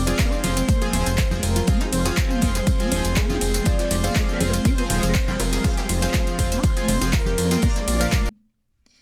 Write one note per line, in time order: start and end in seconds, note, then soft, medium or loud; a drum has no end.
0.00 0.13 F1 loud
0.00 8.29 F3 medium
0.00 7.59 G#3 medium
0.00 7.59 C4 loud
0.00 8.29 C5 medium
0.00 0.45 D5 loud
0.00 8.29 C6 medium
0.07 0.41 F3 medium
0.07 0.41 C4 medium
0.07 0.41 F4 medium
0.07 0.15 G#4 loud
0.07 0.41 G#4 medium
0.07 0.41 F5 loud
0.07 closed hi-hat medium
0.07 tambourine medium
0.07 cowbell medium
0.07 high conga medium
0.19 0.28 C4 medium
0.19 kick loud
0.19 snare loud
0.19 clap loud
0.19 closed hi-hat medium
0.19 tambourine medium
0.32 0.40 C4 medium
0.32 tambourine soft
0.43 0.63 F1 medium
0.43 0.52 F3 medium
0.43 0.52 C4 medium
0.43 0.52 F4 loud
0.43 0.52 F4 medium
0.43 0.52 G#4 medium
0.43 0.67 C5 loud
0.43 0.52 F5 medium
0.43 open hi-hat loud
0.43 ride medium
0.43 tambourine medium
0.43 high conga medium
0.56 0.65 C4 medium
0.56 closed hi-hat soft
0.56 closed hi-hat medium
0.56 tambourine medium
0.56 cowbell medium
0.68 0.77 C4 medium
0.68 1.44 C5 loud
0.68 kick loud
0.68 closed hi-hat medium
0.68 tambourine medium
0.68 tambourine loud
0.82 0.91 F3 medium
0.82 0.91 C4 medium
0.82 0.91 F4 medium
0.82 0.91 G#4 medium
0.82 0.89 G#4 loud
0.82 0.91 G#5 loud
0.82 closed hi-hat soft
0.82 tambourine soft
0.93 1.03 D#1 loud
0.93 1.07 F3 medium
0.93 1.02 C4 medium
0.93 1.07 C4 medium
0.93 1.07 F4 medium
0.93 1.07 G#4 medium
0.93 1.07 G#5 loud
0.93 snare soft
0.93 open hi-hat loud
0.93 ride medium
0.93 tambourine medium
0.93 high conga medium
1.06 1.25 F1 medium
1.06 1.14 C4 medium
1.06 closed hi-hat medium
1.06 tambourine medium
1.18 kick loud
1.18 snare loud
1.18 clap loud
1.18 closed hi-hat medium
1.18 tambourine medium
1.31 1.40 F1 medium
1.31 1.39 F3 medium
1.31 1.39 C4 medium
1.31 1.39 F4 medium
1.31 1.39 G#4 medium
1.31 1.39 G5 medium
1.31 tambourine soft
1.31 high conga loud
1.43 1.62 F1 loud
1.43 1.52 C4 medium
1.43 1.69 A#4 medium
1.43 open hi-hat medium
1.43 ride medium
1.43 tambourine medium
1.43 cowbell medium
1.56 1.64 F4 medium
1.56 snare medium
1.56 closed hi-hat medium
1.56 tambourine medium
1.67 1.76 F3 medium
1.67 1.76 C4 medium
1.67 1.76 F4 medium
1.67 1.92 G#4 loud
1.67 1.76 G#4 medium
1.67 1.76 F5 medium
1.67 kick loud
1.67 closed hi-hat medium
1.67 tambourine medium
1.67 high conga loud
1.80 1.89 D#4 medium
1.80 snare soft
1.80 closed hi-hat soft
1.80 tambourine soft
1.92 2.11 F1 loud
1.92 2.01 C4 medium
1.92 2.88 C5 loud
1.92 open hi-hat loud
1.92 ride medium
1.92 tambourine medium
2.05 2.39 F3 medium
2.05 2.39 C4 medium
2.05 2.39 F4 medium
2.05 2.13 G#4 loud
2.05 2.39 G#4 medium
2.05 2.39 F5 medium
2.05 snare soft
2.05 closed hi-hat medium
2.05 tambourine medium
2.05 cowbell loud
2.05 high conga medium
2.17 2.26 C4 medium
2.17 kick loud
2.17 snare loud
2.17 clap loud
2.17 closed hi-hat medium
2.17 tambourine medium
2.30 2.38 C4 medium
2.30 tambourine soft
2.41 2.61 F1 medium
2.41 2.50 F3 medium
2.41 2.51 C4 medium
2.41 2.50 C4 medium
2.41 2.50 F4 medium
2.41 2.50 G#4 medium
2.41 2.50 F5 medium
2.41 kick medium
2.41 open hi-hat loud
2.41 ride medium
2.41 tambourine medium
2.41 high conga loud
2.55 2.63 G#4 medium
2.55 snare medium
2.55 closed hi-hat medium
2.55 tambourine medium
2.67 2.76 C4 medium
2.67 kick loud
2.67 closed hi-hat medium
2.67 tambourine loud
2.67 tambourine medium
2.80 2.89 F3 medium
2.80 2.89 C4 medium
2.80 2.89 F4 medium
2.80 2.89 G#4 medium
2.80 2.89 G#5 loud
2.80 closed hi-hat soft
2.80 tambourine soft
2.92 3.01 D#1 loud
2.92 3.05 F3 loud
2.92 3.00 C4 medium
2.92 3.05 C4 medium
2.92 3.05 F4 medium
2.92 3.05 G#4 medium
2.92 3.15 C5 loud
2.92 3.05 G#5 loud
2.92 open hi-hat loud
2.92 ride medium
2.92 tambourine medium
2.92 high conga medium
3.05 3.23 F1 medium
3.05 closed hi-hat medium
3.05 tambourine medium
3.16 3.25 C4 medium
3.16 3.62 G#4 loud
3.16 kick loud
3.16 snare loud
3.16 clap loud
3.16 closed hi-hat medium
3.16 tambourine medium
3.29 3.38 F1 medium
3.29 3.37 F3 medium
3.29 3.37 C4 medium
3.29 3.37 F4 medium
3.29 3.37 F4 loud
3.29 3.37 G#4 medium
3.29 3.37 G5 medium
3.29 snare soft
3.29 tambourine soft
3.29 high conga loud
3.41 3.60 F1 loud
3.41 3.50 C4 medium
3.41 open hi-hat medium
3.41 ride medium
3.41 tambourine medium
3.54 3.62 C4 medium
3.54 snare medium
3.54 closed hi-hat medium
3.54 tambourine medium
3.65 3.74 F3 medium
3.65 3.74 C4 medium
3.65 3.74 F4 medium
3.65 3.74 G#4 medium
3.65 3.75 C5 loud
3.65 4.42 D5 loud
3.65 3.74 F5 medium
3.65 kick loud
3.65 closed hi-hat medium
3.65 tambourine loud
3.65 tambourine medium
3.65 high conga loud
3.79 3.87 F4 medium
3.79 snare soft
3.79 closed hi-hat soft
3.79 tambourine soft
3.91 4.10 F1 loud
3.91 4.00 F4 medium
3.91 open hi-hat loud
3.91 ride medium
3.91 tambourine medium
4.04 4.38 F3 medium
4.04 4.38 C4 medium
4.04 4.38 F4 medium
4.04 4.38 G#4 medium
4.04 4.12 C5 loud
4.04 4.38 F5 loud
4.04 closed hi-hat medium
4.04 tambourine medium
4.04 cowbell loud
4.04 high conga medium
4.16 4.24 F4 medium
4.16 kick loud
4.16 snare loud
4.16 clap loud
4.16 closed hi-hat medium
4.16 tambourine medium
4.29 4.37 F4 medium
4.29 tambourine soft
4.40 4.59 F1 medium
4.40 4.49 F3 medium
4.40 4.49 C4 medium
4.40 4.49 F4 medium
4.40 4.49 G#4 loud
4.40 4.49 G#4 medium
4.40 4.64 C5 loud
4.40 4.49 F5 medium
4.40 open hi-hat loud
4.40 ride medium
4.40 tambourine medium
4.40 high conga loud
4.53 4.61 F4 medium
4.53 closed hi-hat medium
4.53 closed hi-hat soft
4.53 tambourine medium
4.53 cowbell medium
4.65 4.74 F4 medium
4.65 5.41 C5 loud
4.65 kick loud
4.65 closed hi-hat medium
4.65 tambourine medium
4.78 4.88 F3 medium
4.78 4.88 C4 medium
4.78 4.88 F4 medium
4.78 4.88 G#4 medium
4.78 4.86 C5 medium
4.78 4.88 G#5 loud
4.78 closed hi-hat soft
4.78 tambourine soft
4.90 5.00 D#1 loud
4.90 5.03 F3 loud
4.90 5.03 C4 medium
4.90 5.03 F4 medium
4.90 4.99 F4 medium
4.90 5.03 G#4 medium
4.90 5.03 G#5 loud
4.90 snare soft
4.90 open hi-hat loud
4.90 ride medium
4.90 tambourine medium
4.90 high conga medium
5.03 5.21 F1 loud
5.03 5.11 F4 medium
5.03 closed hi-hat soft
5.03 tambourine medium
5.15 kick loud
5.15 snare loud
5.15 clap loud
5.15 closed hi-hat medium
5.15 tambourine medium
5.28 5.37 F1 loud
5.28 5.35 F3 medium
5.28 5.35 C4 medium
5.28 5.35 F4 medium
5.28 5.36 F4 medium
5.28 5.35 G#4 medium
5.28 5.35 G5 medium
5.28 tambourine soft
5.28 high conga loud
5.39 5.59 F1 loud
5.39 5.48 F4 medium
5.39 5.66 A#4 loud
5.39 snare loud
5.39 open hi-hat medium
5.39 ride medium
5.39 tambourine medium
5.39 cowbell medium
5.53 5.61 G#4 medium
5.53 snare loud
5.53 closed hi-hat soft
5.53 tambourine medium
5.64 5.73 F3 medium
5.64 5.73 C4 medium
5.64 5.73 F4 medium
5.64 5.90 G#4 medium
5.64 5.73 G#4 medium
5.64 5.73 F5 medium
5.64 kick loud
5.64 snare loud
5.64 closed hi-hat medium
5.64 tambourine medium
5.64 high conga medium
5.77 5.85 G4 medium
5.77 snare loud
5.77 closed hi-hat soft
5.77 tambourine medium
5.77 tambourine soft
5.89 6.08 F1 loud
5.89 5.98 F4 medium
5.89 6.88 C5 loud
5.89 open hi-hat loud
5.89 ride medium
5.89 tambourine medium
6.02 6.36 F3 medium
6.02 6.36 C4 medium
6.02 6.36 F4 medium
6.02 6.36 G#4 medium
6.02 6.10 C5 loud
6.02 6.36 F5 loud
6.02 snare soft
6.02 closed hi-hat soft
6.02 tambourine medium
6.02 cowbell loud
6.02 high conga medium
6.14 6.23 F4 medium
6.14 kick loud
6.14 snare loud
6.14 clap loud
6.14 closed hi-hat medium
6.14 tambourine medium
6.27 6.35 F4 medium
6.27 closed hi-hat soft
6.27 tambourine soft
6.38 6.58 F1 medium
6.38 6.47 F3 medium
6.38 6.47 C4 medium
6.38 6.47 F4 medium
6.38 6.47 G#4 medium
6.38 6.47 F5 medium
6.38 kick medium
6.38 open hi-hat loud
6.38 ride medium
6.38 tambourine medium
6.38 high conga medium
6.52 6.60 C5 medium
6.52 snare medium
6.52 closed hi-hat medium
6.52 tambourine medium
6.63 6.72 F4 medium
6.63 kick loud
6.63 closed hi-hat medium
6.63 tambourine medium
6.76 6.86 F3 medium
6.76 6.86 C4 medium
6.76 6.86 F4 medium
6.76 6.86 G#4 medium
6.76 6.86 G#5 loud
6.76 closed hi-hat soft
6.76 tambourine soft
6.88 6.98 F1 loud
6.88 6.97 F4 medium
6.88 7.11 C5 loud
6.88 open hi-hat loud
6.88 ride medium
6.88 tambourine medium
6.88 high conga medium
7.01 7.20 F1 medium
7.01 7.09 F3 medium
7.01 7.09 C4 medium
7.01 7.09 F4 medium
7.01 7.09 G#4 medium
7.01 7.09 F5 medium
7.01 closed hi-hat soft
7.01 tambourine medium
7.13 7.22 F4 medium
7.13 7.59 A#4 loud
7.13 kick loud
7.13 snare loud
7.13 clap loud
7.13 closed hi-hat medium
7.13 tambourine medium
7.25 7.35 F1 loud
7.25 7.34 G4 medium
7.25 snare medium
7.25 tambourine soft
7.25 high conga loud
7.38 7.57 F2 medium
7.38 7.47 F4 medium
7.38 open hi-hat medium
7.38 ride medium
7.38 tambourine medium
7.51 7.59 C4 medium
7.51 7.59 F4 medium
7.51 7.59 G#4 medium
7.51 7.59 G5 medium
7.51 snare medium
7.51 closed hi-hat soft
7.51 tambourine medium
7.62 7.71 A#2 medium
7.62 8.29 A#3 medium
7.62 8.29 D4 medium
7.62 7.71 D4 medium
7.62 7.71 F4 medium
7.62 7.72 A#4 loud
7.62 7.71 A#4 medium
7.62 8.29 D5 loud
7.62 7.71 F5 medium
7.62 kick loud
7.62 closed hi-hat medium
7.62 tambourine loud
7.62 tambourine medium
7.62 high conga medium
7.76 7.84 A#3 medium
7.76 snare medium
7.76 closed hi-hat soft
7.76 tambourine soft
7.88 8.07 A#1 loud
7.88 7.96 A#3 medium
7.88 open hi-hat loud
7.88 ride medium
7.88 tambourine medium
8.00 8.29 A#2 medium
8.00 8.29 D4 medium
8.00 8.29 F4 medium
8.00 8.29 A#4 medium
8.00 8.09 A#4 medium
8.00 8.29 F5 loud
8.00 closed hi-hat medium
8.00 tambourine medium
8.00 cowbell loud
8.00 high conga medium
8.11 8.21 A#3 medium
8.11 kick loud
8.11 snare loud
8.11 clap loud
8.11 closed hi-hat medium
8.11 tambourine loud
8.11 tambourine medium
8.25 8.29 A#3 medium
8.25 tambourine soft